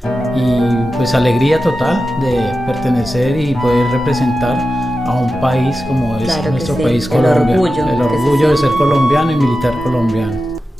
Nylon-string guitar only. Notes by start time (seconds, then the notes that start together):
0.03 B2 G3 A#3 G4
0.58 A#3
0.92 G3 D4
1.79 B2 A#3
2.32 G4
2.67 G3
3.22 D4
3.54 B2
4.09 B3
4.44 F#3 D#4
5.32 F#2 B3
5.86 G#4
6.21 F#3
6.76 D#4
7.10 B2 E3 B3 F#4
7.63 B3
7.97 E3 F#4
8.87 B2 B3
9.40 G#4
9.76 E3
10.29 F#4